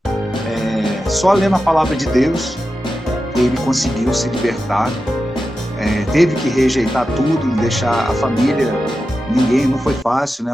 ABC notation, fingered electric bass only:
X:1
M:4/4
L:1/8
Q:"Swing" 1/4=120
K:Ab
V:1 name="Fingered electric bass" clef=bass
A,,,2 E,,2 C,, B,,, C,,2 | D,,2 B,,,2 C,, D,, E,,2 | B,,,2 A,,,2 B,,, C,, B,,, A,,, | E,,2 C,,2 E,, G,,, G,,,2 |
A,,,2 E,,2 C,,2 B,,, C,, |]